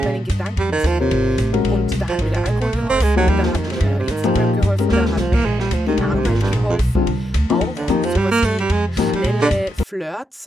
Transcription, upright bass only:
0.03 A#2
0.29 G2
0.57 F2
0.83 D#2
1.11 G#1
1.38 A1
1.64 A#1
1.91 C2
2.07 muted upright bass stroke
2.19 G#1
2.45 A#1
2.73 C2
2.82 G#1
2.90 F#1
3.00 C#2
3.27 D#2
3.54 F2
3.81 G2
4.08 G#2
4.35 A#2
4.62 G2
4.91 D#2
5.17 C2
5.43 A#1
5.71 D2
5.97 C2
6.25 G#1
6.52 A#1
6.79 B1
6.95 muted upright bass stroke
7.07 C2
7.34 D2
7.61 D#2
7.88 F2
8.15 G2
8.42 G2
8.69 F2
8.97 G#2
9.13 muted upright bass stroke
9.24 A#2
9.51 F#2
9.66 muted upright bass stroke
9.78 D#2

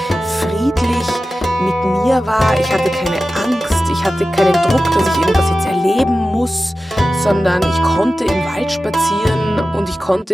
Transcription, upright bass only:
0.10 E2
0.76 E2
1.41 E2
2.39 E2
3.04 E2
3.70 E2
4.69 E2
5.34 E2
6.00 E2
6.97 E2
7.62 E2
8.27 E2
9.26 E2
9.91 E2

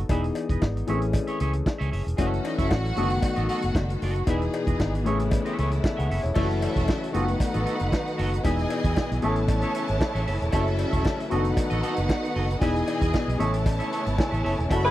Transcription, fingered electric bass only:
0.10 E1
0.50 E1
0.62 G#1
0.88 A1
1.41 C#2
1.81 C#2
1.93 F#1
2.06 E1
2.19 F#1
2.59 F#1
2.71 A1
2.97 F#1
3.38 A1
3.64 F#1
3.75 F#1
4.02 F#1
4.27 E1
4.67 E1
4.80 G#1
5.07 A1
5.59 C#2
5.99 C#2
6.11 F#1
6.24 E1
6.36 F#1
6.77 E1
7.14 F#1
7.55 A1
7.81 F#1
8.19 F#1
8.45 E1
8.84 E2
9.12 B1
9.24 A1
9.90 G#1
10.15 A1
10.28 F#1
10.42 E1
10.53 F#1
10.93 E1
11.32 F#1
11.72 A1
11.98 F#1
12.36 F#1
12.61 E1
13.02 E2
13.28 B1
13.40 A1
14.07 G#1
14.32 A1
14.45 F#1
14.59 E1
14.71 F#1

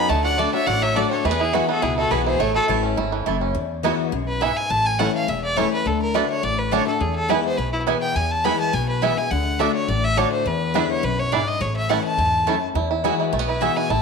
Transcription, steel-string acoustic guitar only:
0.10 D3
0.38 D3 A3 D4 F#4
0.54 D4 F#4
0.67 A2
0.96 D3 A3 D4 F#4
1.25 E2
1.53 E3 G#3 B3 F#4
1.68 B3 F#4
1.82 B2
2.11 E3 G#3 B3 F#4
2.40 A2
2.68 E3 A3 C#4 E4
2.97 G#2
3.26 F#2
3.55 E2
3.83 E3 G#3 B3 F#4
4.12 F#2
4.41 G#2
4.70 A2
4.99 E3 A3 C#4 E4
5.28 E2
5.56 E3 A3 C#4 E4
5.85 D3
6.14 D3 A3 D4 F#4
6.43 A2
6.71 D3 A3 D4 F#4
6.87 D4 F#4
7.01 E2
7.29 E3 G#3 B3 E4
7.58 B2
7.87 E3 G#3 B3 E4
8.16 E2
8.44 E3 G#3 B3 E4
8.73 B2
9.02 E3 G#3 B3 E4
9.17 B3 E4
9.31 D3
9.59 D3 A3 D4 F#4
9.88 A2
10.16 D3 A3 D4 F#4
10.46 E2
10.74 D3 G#3 B3 E4
11.03 F#2
11.32 G#2
11.61 A2
11.89 E3 A3 C#4 E4
12.18 G#2
12.47 F#2
12.75 E2
13.04 E3 G#3 B3 F#4
13.33 B2
13.61 E3 G#3 B3 F#4
13.90 A2

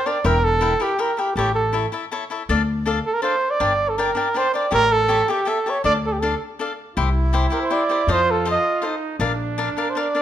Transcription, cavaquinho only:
0.06 D4 A#4 D5 G5
0.24 E4 A#4 E5 G5
0.61 E4 A#4 E5 G5
0.80 E4 A#4 E5 G5
0.99 E4 A#4 E5 G5
1.17 E4 A#4 E5 G5
1.37 E4 A4 C#5 E5
1.73 E4 A4 C#5 E5
1.92 E4 A4 C#5 E5
2.11 E4 A4 C#5 E5
2.30 E4 A4 C#5 E5
2.49 D4 A4 D5 F5
2.86 D4 A4 D5 F5
3.22 D4 A4 D5 F5
3.60 D4 A#4 D5 G5
3.98 D4 A#4 D5 G5
4.15 D4 A#4 D5 G5
4.34 D4 A#4 D5 G5
4.54 D4 A#4 D5 G5
4.71 G4 A4 C#5 E5
5.08 G4 A4 C#5 E5
5.28 G4 A4 C#5 E5
5.45 G4 A4 C#5 E5
5.66 G4 A4 C#5 E5
5.84 D4 A4 D5 F5
6.22 D4 A4 D5 F5
6.59 D4 A4 D5 F5
6.97 E4 G4 C5 E5
7.33 E4 G4 C5 E5
7.50 E4 G4 C5 E5
7.70 E4 G4 C5 E5
7.89 E4 G4 C5 E5
8.08 F4 A4 C5 D#5
8.45 F4 A4 C5 D#5
8.82 F4 A4 C5 D#5
9.20 D4 A#4 D5 F5
9.58 D4 A#4 D5 F5
9.77 D4 A#4 D5 F5
9.95 D4 A#4 D5 F5
10.15 D4 A#4 D5 F5

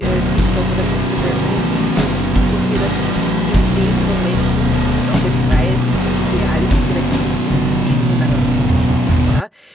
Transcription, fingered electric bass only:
0.00 D1
0.38 F#1
1.17 G1
1.57 A1
1.97 F#1
2.76 G1
3.16 A1
3.54 B0
4.34 D1
5.13 F#1
5.93 F#1
6.32 D1
6.72 F#1
7.50 G1
7.90 A1
8.30 F#1
9.08 G1

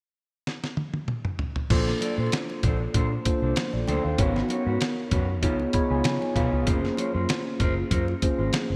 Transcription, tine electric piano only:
1.70 A#3 D4 F4 A4 C5
3.25 A#3 D4 F4 A4 C5
3.56 C5
3.73 D5
3.88 G5
4.04 F5
4.18 B3 D#4 F#4 A#4 C#5
5.42 B3 D#4 F4 G#4 C#5
5.73 B3 D#4 F4 G#4 C#5 B5
5.91 G#5
6.05 G#5
6.35 B3 D#4 F4 G#4 C#5 F5
6.66 A#3 C#4 F4 G#4 C5
8.22 A#3 C#4 F4 G#4 C5

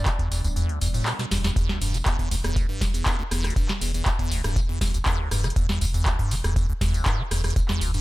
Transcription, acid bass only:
0.06 E3
0.19 E2
0.31 E2
0.44 D2
0.56 E2
0.69 D2
0.81 E2
0.94 A2
1.06 B2
1.19 B2
1.31 E2
1.44 E2
1.56 E2
1.69 D2
1.81 G2
1.94 E3
2.06 E2
2.19 E2
2.31 D2
2.44 E2
2.56 D2
2.69 G2
2.81 E3
2.94 E2
3.19 D2
3.31 E2
3.44 D2
3.56 G2
3.69 E3
3.81 E2
3.94 E2
4.06 D2
4.19 E2
4.31 D2
4.44 G2
4.56 E3
4.69 E2
4.81 E2
4.94 D2
5.06 E2
5.19 D2
5.31 G2
5.44 E3
5.56 E2
5.69 E2
5.81 D2
5.94 E2
6.06 D2
6.19 G2
6.31 E3
6.44 E2
6.56 E2
6.69 D2
6.81 E2
6.94 D2
7.06 G2
7.19 E3
7.31 E2
7.44 E2
7.56 D2
7.69 E2
7.81 D2
7.94 G2

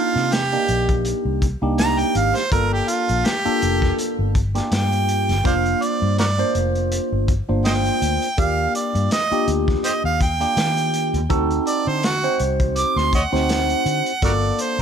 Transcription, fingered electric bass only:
0.16 C3
0.69 A#1
1.25 C2
1.62 C2
2.15 G#1
2.52 G1
3.10 A#1
3.46 muted fingered electric bass stroke
3.63 F1
4.19 G1
4.72 G2
5.29 G1
6.02 G2
6.55 F1
7.12 G1
7.49 G1
8.02 D2
8.38 D#2
8.95 G2
9.31 muted fingered electric bass stroke
9.48 D2
10.04 D#2
10.57 D#3
11.14 D#2
11.30 D2
11.87 D3
12.40 C2
12.96 D2
13.33 D2
13.86 D3
14.22 G1

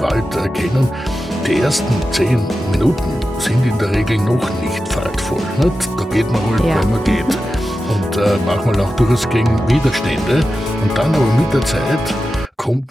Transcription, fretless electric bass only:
0.10 D2
0.34 D2
0.58 D2
0.82 D2
1.07 E2
1.30 E2
1.54 E2
1.78 D2
2.02 E2
2.26 E2
2.50 E2
2.74 E2
2.98 E2
3.22 E2
3.46 E2
3.70 E2
3.94 F#2
4.18 F#2
4.42 F#2
4.66 F#2
4.91 F#2
5.14 F#2
5.38 F#2
5.62 B1
6.10 B1
6.34 B1
6.58 B1
6.82 B1
7.06 B1
7.30 B1
7.54 E2
8.02 E2
8.26 E2
8.50 E2
8.74 E2
8.98 E2
9.22 E2
9.46 E2
9.70 A1
10.06 A1
10.18 A1
10.42 A1
10.66 A1
10.90 A1
11.14 A1
11.38 G#1
11.62 A1
11.98 A1
12.10 A1
12.34 A1

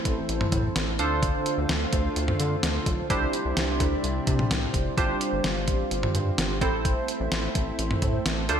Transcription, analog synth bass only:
0.05 A1
0.29 A1
0.52 A2
0.76 A1
0.99 D2
1.58 D2
1.70 D2
1.93 D2
2.17 D2
2.40 D3
2.63 D2
2.86 B1
3.10 C2
3.45 C2
3.57 C2
3.80 D2
4.04 C2
4.27 C3
4.51 C2
4.74 F1
4.97 G1
5.33 G1
5.44 G1
5.68 A1
5.91 G1
6.15 G2
6.38 G1
6.61 A1
7.20 A1
7.32 A1
7.55 A1
7.79 A1
8.02 A2
8.26 A1
8.49 D2

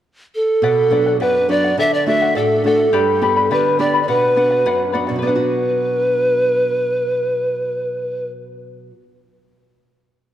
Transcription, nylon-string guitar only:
0.62 B2
0.91 F#3 B3 D4
1.20 F#2
1.49 F#3 B3 D4
1.78 D3
2.06 A3 D4 F#4
2.35 A2
2.64 A3 D4 F#4
2.93 G2
3.21 B3 D4 G4
3.51 D3
3.79 B3 D4 G4
4.08 B2
4.36 B3 D4 F#4
4.66 F#2
4.94 B3 D4 F#4
5.09 B2
5.16 F#3
5.22 B3
5.29 D4
5.36 F#4

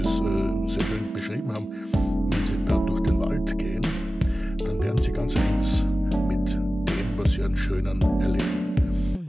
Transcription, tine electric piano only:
0.03 G3 A3 C4 E4
1.93 G3 A3 C4 D4
2.69 F#3 A3 C#4 E4
4.60 A4
4.79 F#4
5.18 D4
5.35 G3 A#3 C4 D#4
6.11 F#3 A3 B3 D4
8.01 F#3 A3 A#3 D4
8.09 B3

